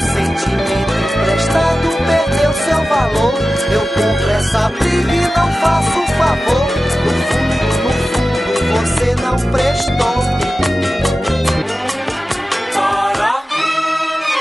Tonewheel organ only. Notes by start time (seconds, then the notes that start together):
0.02 E3 A3 D4 F#4
0.87 E3 A3 D4 A4
1.72 E3 A3 D4 F#4
2.28 F#3 A#3 C#4 G#4
3.12 F#3 A#3 C#4 A#4
3.96 F#3 A#3 C#4 F#4
4.68 A#3 C4 G4 G#4
5.36 G3 A#3 C4 D#4
6.08 A#3 C4 G4 G#4
6.49 F#3 D#4 E4 G#4
6.92 F#3 D#4 E4 B4
7.60 F#3 D#4 E4 G#4
8.34 F#3 D#4 E4 B4
9.18 F#3 A#3 F4 G#4
9.87 F3 F#3 A#3 G#4
10.60 F#3 A#3 F4 A#4
11.44 F3 D4 D#4 G4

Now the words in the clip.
sentimento emprestado perdeu seu valor. Eu compro essa briga e não faço favor. No fundo, no fundo, você não prestou.